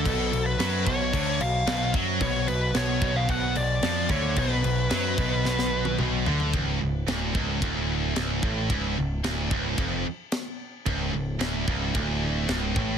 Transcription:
<<
  \new Staff \with { instrumentName = "Lead electric guitar" } { \time 4/4 \tempo 4 = 111 a'8. b'8. cis''4 eis''4 r8 | cis''8 b'8 cis''8. eis''16 fis''8 d''4 cis''8 | b'2. r4 | r1 |
r1 | r1 | }
  \new Staff \with { instrumentName = "Distorted electric guitar" } { \clef bass \time 4/4 b,8 b,8 fis8 b,8 d8 b,8 b,8 fis8 | b,8 b,8 b,8 b,8 b,8 b,8 eis8 d8 | b,8 b,8 fis8 b,8 b,4 b,8 d8 | cis,8 cis,8 d,8 cis,8 d,4 cis,8 a,8 |
cis,8 cis,8 d,8 cis,8 eis,8 r4. | cis,8 cis,8 d,8 cis,8 d,4 cis,8 a,8 | }
  \new Staff \with { instrumentName = "Distorted electric guitar" } { \clef bass \time 4/4 b,8 b,8 fis8 b,8 d8 b,8 b,8 fis8 | b,8 b,8 b,8 b,8 b,8 b,8 eis8 d8 | b,8 b,8 fis8 b,8 b,4 b,8 d8 | cis,8 cis,8 d,8 cis,8 d,4 cis,8 a,8 |
cis,8 cis,8 d,8 cis,8 eis,8 r4. | cis,8 cis,8 d,8 cis,8 d,4 cis,8 a,8 | }
  \new Staff \with { instrumentName = "Distorted electric guitar" } { \clef bass \time 4/4 b,8 b,8 fis8 b,8 d8 b,8 b,8 fis8 | b,8 b,8 b,8 b,8 b,8 b,8 eis8 d8 | b,8 b,8 fis8 b,8 b,4 b,8 d8 | r1 |
r1 | r1 | }
  \new Staff \with { instrumentName = "Picked electric bass" } { \clef bass \time 4/4 b,,8 b,,8 fis,8 b,,8 d,8 b,,8 b,,8 fis,8 | b,,8 b,,8 b,,8 b,,8 b,,8 b,,8 eis,8 d,8 | b,,8 b,,8 fis,8 b,,8 b,,4 b,,8 d,8 | cis,,8 cis,,8 d,,8 cis,,8 d,,4 cis,,8 a,,8 |
cis,,8 cis,,8 d,,8 cis,,8 eis,,8 r4. | cis,,8 cis,,8 d,,8 cis,,8 d,,4 cis,,8 a,,8 | }
  \new DrumStaff \with { instrumentName = "Drums" } \drummode { \time 4/4 <cymc bd>8 cymc8 <cymc sn>8 <cymc bd>8 <cymc bd>8 cymc8 <cymc sn>8 <cymc bd>8 | <cymc bd>8 cymc8 <cymc sn>8 <cymc bd>8 <cymc bd>8 cymc8 <cymc sn>8 <cymc bd>8 | <cymc bd>8 cymc8 <cymc sn>8 <cymc bd>8 sn16 sn8 tommh16 toml8 tomfh16 tomfh16 | <bd rb>4 <rb sn>8 bd8 <bd rb>4 <rb sn>8 bd8 |
<bd rb>4 <rb sn>8 bd8 <bd rb>4 <rb sn>4 | <bd rb>4 <rb sn>8 bd8 <bd rb>4 <rb sn>8 bd8 | }
>>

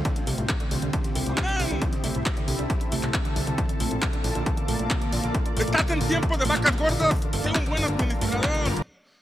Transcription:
<<
  \new Staff \with { instrumentName = "Ambient pad" } { \time 4/4 \key bes \lydian \tempo 4 = 136 << { g'1 | a'1 | <f' d''>1~ | <f' d''>1 |
<d' bes'>1 | } \\ { <c c' e'>1~ | <c c' e'>1 | bes1~ | bes1 |
<g f'>1 | } >> }
  \new Staff \with { instrumentName = "Synth pluck" } { \clef bass \time 4/4 \key bes \lydian d16 d16 a16 a,16 c16 d16 d16 d16 d16 d16 a16 a,16 c16 d16 d16 d16 | d16 d16 a16 a,16 c16 d16 d16 d16 d16 d16 a16 a,16 c16 d16 d16 d16 | d16 d16 a16 a,16 c16 d16 d16 d16 d16 d16 a16 a,16 c16 d16 d16 d16 | d16 d16 a16 a,16 c16 d16 d16 d16 d16 d16 a16 a,16 c16 d16 d16 d16 |
d16 d16 a16 a,16 c16 d16 d16 d16 d16 d16 a16 a,16 c16 d16 d16 d16 | }
  \new Staff \with { instrumentName = "Analog synth bass" } { \clef bass \time 4/4 \key bes \lydian r8 c,16 c,16 r8 c,16 c,16 r8 c,16 c,16 r8 c,16 c,16 | r8 c,16 c,16 r8 c,16 c,16 r8 c,16 c,16 r8 c,16 c,16 | r8 bes,,16 bes,,16 r8 bes,,16 bes,,16 r8 bes,,16 bes,,16 r8 bes,,16 bes,,16 | r8 bes,,16 bes,,16 r8 bes,,16 bes,,16 r8 bes,,16 bes,,16 r8 bes,,16 bes,,16 |
r8 g,,16 g,,16 r8 g,,16 g,,16 r8 g,,16 g,,16 r8 g,,16 g,,16 | }
  \new DrumStaff \with { instrumentName = "Drums" } \drummode { \time 4/4 <hh bd>16 hh16 hho16 hh16 <hc hh bd>16 hh16 hho16 hh16 <hh bd>16 hh16 hho16 hh16 <hc hh bd>16 hh16 hho16 hh16 | <hh bd>16 hh16 hho16 hh16 <hc hh bd>16 hh16 hho16 hh16 <hh bd>16 hh16 hho16 <hc hh>16 <hc hh bd>16 hh16 hho16 hh16 | <hh bd>16 hh16 hho16 hh16 <hc hh bd>16 hh16 hho16 hh16 <hh bd>16 hh16 hho16 hh16 <hc hh bd>16 hh16 hho16 hh16 | <hh bd>16 hh16 hho16 hh16 <hc hh bd>16 hh16 hho16 hh16 <hh bd>16 hh16 hho16 <hc hh>16 <hc hh bd>16 hh16 hho16 hh16 |
<hh bd>16 hh16 hho16 hh16 <hc hh bd>16 hh16 hho16 hh16 <hh bd>16 hh16 hho16 hh16 <hc hh bd>16 hh16 hho16 hh16 | }
>>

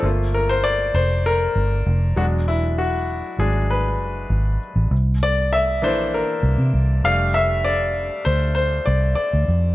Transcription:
<<
  \new Staff \with { instrumentName = "Grand piano" } { \time 4/4 \key g \dorian \tempo 4 = 98 r8 bes'16 c''16 d''8 c''8 bes'4. fis'8 | e'8 fis'4 gis'8 b'4. r8 | r8 d''8 e''8 c''8 bes'8 r4 f''8 | e''8 d''4 c''8 c''8 d''8 d''4 | }
  \new Staff \with { instrumentName = "Grand piano" } { \time 4/4 \key g \dorian <a bes f'>4. r2 <fis gis d'>8~ | <fis gis d'>4 r8 <fis gis d'>8 r2 | r4. <e bes d'>8 r4. <g a d'>8~ | <g a d'>2.~ <g a d'>8 r8 | }
  \new Staff \with { instrumentName = "Fingered electric bass" } { \clef bass \time 4/4 \key g \dorian g,,4. f,,4 g,,8 f,,8 e,,8~ | e,,4. gis,,4 fis,,8 gis,,8 r16 a,,16 | c,4. bes,,8. r16 c,16 c16 c,8 f,,8~ | f,,4. d,4 c,8 r16 d,16 f,8 | }
>>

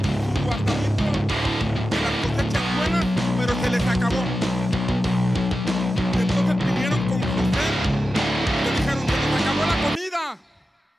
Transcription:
<<
  \new Staff \with { instrumentName = "Distorted electric guitar" } { \clef bass \time 4/4 \key b \mixolydian \tempo 4 = 96 <cis, gis,>8 <cis, gis,>16 <cis, gis,>16 <cis, gis,>8 <cis, gis,>16 <cis, gis,>16 <d, a, d>8 <d, a,>16 <d, a,>16 <d, a, d>8 <d, a,>16 <d, a,>16 | <b, fis b>8 <b, fis>16 <b, fis>16 <b, fis>8 <b, fis>16 <b, fis>16 <b, fis>8 <b, fis>16 <b, fis>16 <b, fis>8 <b, fis>16 <b, fis>16 | <b, fis>8 <b, fis>16 <b, fis>16 <b, fis>8 <b, fis>16 <b, fis>16 <b, fis>8 <b, fis>16 <b, fis>16 <b, fis>8 <b, fis>16 <b, fis>16 | <cis, gis, cis>8 <cis, gis,>8 <d, a, d>8 <cis, gis, cis>8 <cis, gis,>8 <d, a, d>8 <g, d g>8 <d, a, d>8 | }
  \new Staff \with { instrumentName = "Distorted electric guitar" } { \clef bass \time 4/4 \key b \mixolydian <cis, gis,>8 <cis, gis,>16 <cis, gis,>16 <cis, gis,>8 <cis, gis,>16 <cis, gis,>16 <d, a, d>8 <d, a,>16 <d, a,>16 <d, a, d>8 <d, a,>16 <d, a,>16 | <b, fis b>8 <b, fis>16 <b, fis>16 <b, fis>8 <b, fis>16 <b, fis>16 <b, fis>8 <b, fis>16 <b, fis>16 <b, fis>8 <b, fis>16 <b, fis>16 | <b, fis>8 <b, fis>16 <b, fis>16 <b, fis>8 <b, fis>16 <b, fis>16 <b, fis>8 <b, fis>16 <b, fis>16 <b, fis>8 <b, fis>16 <b, fis>16 | <cis, gis, cis>8 <cis, gis,>8 <d, a, d>8 <cis, gis, cis>8 <cis, gis,>8 <d, a, d>8 <g, d g>8 <d, a, d>8 | }
  \new Staff \with { instrumentName = "Distorted electric guitar" } { \clef bass \time 4/4 \key b \mixolydian r1 | r1 | r1 | <cis, gis, cis>8 <cis, gis,>8 <d, a, d>8 <cis, gis, cis>8 <cis, gis,>8 <d, a, d>8 <g, d g>8 <d, a, d>8 | }
  \new Staff \with { instrumentName = "Picked electric bass" } { \clef bass \time 4/4 \key b \mixolydian cis,,4 cis,,8 cis,,8 d,,8 d,,8 d,,8 d,,8 | b,,4 b,,8 b,,8 b,,8 b,,8 b,,8 b,,8 | b,,4 b,,8 b,,8 b,,8 b,,8 b,,8 b,,8 | cis,,8 cis,,8 d,,8 cis,,8 cis,,8 d,,8 g,,8 d,,8 | }
  \new DrumStaff \with { instrumentName = "Drums" } \drummode { \time 4/4 <hho bd>8 bd16 bd16 <hho sn>8 bd16 bd16 <hho bd>16 bd16 bd8 <hho sn>8 bd16 bd16 | <hho bd>8 bd16 bd16 <hho sn>8 bd16 bd16 <hho bd>16 bd16 bd8 <hho sn>8 bd16 bd16 | <hho bd>8 bd16 bd16 <hho sn>8 bd16 bd16 <bd sn>8 tommh16 tommh16 toml8 tomfh16 tomfh16 | <cymc bd>8 <cymc bd>8 <cymc sn>8 <cymc bd>8 <cymc bd>8 <cymc bd>8 <cymc sn>8 <cymc bd>8 | }
>>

